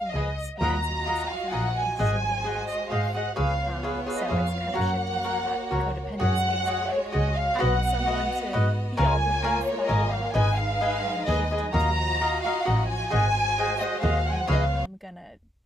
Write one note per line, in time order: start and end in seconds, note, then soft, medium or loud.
0.00 0.13 F5 medium
0.11 0.45 C#2 medium
0.11 0.48 D#5 medium
0.15 0.29 G#4 soft
0.15 0.29 B4 medium
0.15 0.29 D#5 soft
0.15 0.30 G#5 medium
0.59 1.22 D#2 medium
0.59 1.99 F4 medium
0.59 0.75 F4 medium
0.59 1.99 F#4 medium
0.59 0.76 A#4 medium
0.59 1.99 D#5 medium
0.59 0.76 D#5 medium
0.59 0.66 A#5 loud
0.63 0.77 F#5 medium
0.70 1.31 A#5 loud
0.70 0.76 B5 medium
1.06 1.22 F4 medium
1.06 1.22 A#4 soft
1.06 1.22 D#5 medium
1.06 1.22 F#5 medium
1.29 1.47 F5 medium
1.48 1.67 F4 medium
1.48 1.76 F#5 medium
1.48 1.54 G#5 medium
1.52 1.84 A#1 medium
1.52 1.68 A#4 soft
1.52 1.68 D#5 medium
1.52 1.68 F#5 medium
1.75 1.95 G#5 medium
1.96 2.14 G#4 medium
1.96 2.14 C5 medium
1.96 2.15 F#5 medium
1.96 2.64 G#5 loud
2.00 2.60 G#1 medium
2.00 3.37 G#3 medium
2.00 3.37 F#4 medium
2.00 3.37 C5 medium
2.00 2.15 D#5 medium
2.44 2.60 G#4 medium
2.44 2.60 C5 medium
2.44 2.61 D#5 medium
2.44 2.61 F#5 medium
2.68 2.91 D#5 medium
2.90 3.22 G#2 medium
2.90 3.05 G#4 soft
2.90 3.06 C5 medium
2.90 3.06 D#5 medium
2.90 3.13 F5 medium
2.90 3.06 F#5 medium
3.14 3.28 G#4 soft
3.14 3.29 C5 medium
3.14 3.29 D#5 soft
3.14 3.35 F#5 medium
3.14 3.30 F#5 medium
3.36 3.98 C#2 medium
3.36 4.75 B3 medium
3.36 4.75 F4 medium
3.36 3.52 G#4 medium
3.36 3.52 B4 medium
3.36 3.51 C#5 medium
3.36 4.75 C#5 medium
3.36 3.52 F5 medium
3.36 3.80 F5 medium
3.83 3.98 G#4 medium
3.83 3.99 B4 medium
3.83 3.98 C#5 medium
3.83 3.99 F5 medium
4.06 4.21 G#4 medium
4.06 4.21 B4 medium
4.06 4.21 C#5 soft
4.06 4.22 F5 medium
4.15 4.30 D#5 medium
4.28 4.61 F2 medium
4.28 4.44 G#4 medium
4.28 4.45 B4 medium
4.28 4.44 C#5 medium
4.28 4.45 F5 medium
4.28 4.78 F5 loud
4.74 6.19 A#3 medium
4.74 4.90 F#4 medium
4.74 4.91 A#4 medium
4.74 4.91 C#5 medium
4.74 4.91 F#5 medium
4.78 5.39 F#2 medium
4.78 6.19 F#4 medium
4.78 6.19 C#5 medium
4.78 5.99 F#5 loud
5.24 5.39 F#4 soft
5.24 5.39 A#4 medium
5.24 5.39 C#5 medium
5.24 5.39 F#5 medium
5.71 6.04 C#2 medium
5.71 5.87 F#4 medium
5.71 5.87 A#4 medium
5.71 5.87 C#5 medium
5.71 5.87 F#5 medium
6.20 6.82 F#2 medium
6.20 7.59 G#3 medium
6.20 6.35 F#4 medium
6.20 7.59 F#4 medium
6.20 6.35 G#4 medium
6.20 6.35 C#5 medium
6.20 7.59 C#5 medium
6.20 6.88 F#5 loud
6.20 6.36 F#5 medium
6.66 6.82 F#4 medium
6.66 6.82 G#4 medium
6.66 6.82 C#5 medium
6.66 6.83 F#5 medium
6.91 7.14 C#5 medium
7.12 7.45 C#2 medium
7.12 7.28 F#4 soft
7.12 7.28 G#4 medium
7.12 7.28 C#5 medium
7.12 7.36 D#5 medium
7.12 7.29 F#5 medium
7.36 7.60 F5 loud
7.58 8.21 B1 medium
7.58 8.97 B3 medium
7.58 7.74 F#4 medium
7.58 8.96 F#4 medium
7.58 7.75 B4 medium
7.58 7.75 D#5 medium
7.58 8.96 D#5 medium
7.58 8.75 F#5 loud
7.58 7.75 F#5 medium
8.06 8.20 F#4 medium
8.06 8.21 B4 medium
8.06 8.21 D#5 medium
8.06 8.22 F#5 medium
8.53 8.84 G#2 medium
8.53 8.67 F#4 medium
8.53 8.67 B4 medium
8.53 8.67 D#5 medium
8.53 8.68 F#5 medium
8.97 9.58 C#2 loud
8.97 10.35 A#3 medium
8.97 10.34 F4 medium
8.97 9.12 A#4 medium
8.97 9.12 C#5 medium
8.97 10.34 C#5 medium
8.97 9.12 F5 medium
8.97 9.12 G#5 medium
8.97 9.63 G#5 loud
9.42 9.57 A#4 medium
9.42 9.58 C#5 medium
9.42 9.58 F5 medium
9.42 9.58 G#5 medium
9.67 9.89 C#5 medium
9.87 10.20 G#1 medium
9.87 10.02 A#4 medium
9.87 10.03 C#5 medium
9.87 10.12 D#5 medium
9.87 10.03 F5 medium
9.87 10.04 G#5 medium
10.12 10.35 F5 loud
10.33 10.96 G#1 loud
10.33 11.74 G#3 medium
10.33 11.74 D#4 medium
10.33 10.49 G#4 medium
10.33 10.49 B4 medium
10.33 11.74 B4 medium
10.33 10.49 D#5 medium
10.33 10.57 G#5 loud
10.33 10.50 G#5 medium
10.56 11.26 F5 loud
10.81 10.95 G#4 medium
10.81 10.96 B4 medium
10.81 10.96 D#5 medium
10.81 10.96 G#5 medium
11.26 11.58 D#2 medium
11.26 11.42 G#4 medium
11.26 11.43 B4 medium
11.26 11.60 D#5 medium
11.26 11.43 D#5 medium
11.26 11.43 G#5 medium
11.51 11.65 G#4 soft
11.51 11.66 B4 soft
11.51 11.65 D#5 soft
11.51 11.66 G#5 medium
11.73 12.35 D#2 loud
11.73 13.12 F4 medium
11.73 11.88 F#4 medium
11.73 13.11 F#4 medium
11.73 11.89 A#4 medium
11.73 11.89 D#5 medium
11.73 13.12 D#5 medium
11.73 11.89 F5 medium
11.73 12.40 A#5 loud
12.21 12.35 F#4 medium
12.21 12.36 A#4 medium
12.21 12.36 D#5 medium
12.21 12.36 F5 medium
12.42 12.58 F#4 medium
12.42 12.58 A#4 medium
12.42 12.64 F5 medium
12.46 12.59 D#5 medium
12.46 12.59 F5 medium
12.64 12.97 A1 medium
12.64 12.80 F#4 medium
12.64 12.81 A#4 medium
12.64 12.81 D#5 medium
12.64 12.81 F5 medium
12.64 12.90 F#5 medium
12.87 13.09 G#5 loud
13.10 13.73 G#1 medium
13.10 14.47 G#3 medium
13.10 14.47 F#4 medium
13.10 13.26 G#4 medium
13.10 13.26 C5 medium
13.10 14.48 C5 medium
13.10 13.27 D#5 medium
13.10 13.27 F#5 medium
13.10 13.77 G#5 loud
13.58 13.73 G#4 medium
13.58 13.73 C5 medium
13.58 13.73 D#5 medium
13.58 13.73 F#5 medium
13.80 13.95 G#4 medium
13.80 13.95 C5 medium
13.80 14.03 D#5 medium
13.80 13.95 D#5 medium
13.80 13.95 F#5 medium
14.01 14.33 D#2 medium
14.01 14.17 G#4 medium
14.01 14.17 C5 medium
14.01 14.18 D#5 medium
14.01 14.24 F5 medium
14.01 14.18 F#5 medium
14.27 14.32 F#5 loud
14.33 14.38 G#5 medium
14.38 14.49 F#5 loud
14.47 14.86 C#2 medium
14.47 14.86 B3 medium
14.47 14.86 F4 medium
14.47 14.62 G#4 medium
14.47 14.63 B4 medium
14.47 14.63 C#5 medium
14.47 14.86 C#5 loud
14.47 14.55 F5 loud
14.47 14.63 F5 medium
14.54 14.62 D#5 medium
14.62 14.86 F5 medium